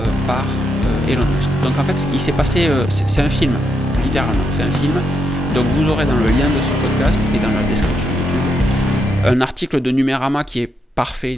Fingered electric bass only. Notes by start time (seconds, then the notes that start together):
0.05 C1
0.83 D#1
1.22 F#1
2.39 C1
2.79 C1
3.17 C1
3.95 D#1
4.34 F#1
5.51 G#1
6.28 C1
7.05 C#1
7.82 F1
8.61 C1
9.01 C1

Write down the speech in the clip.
par Elon Musk. Donc en fait, il s'est passé, c'est un film, littéralement, c'est un film. Donc vous aurez dans le lien de ce podcast et dans la description YouTube un article de Numérama qui est parfait.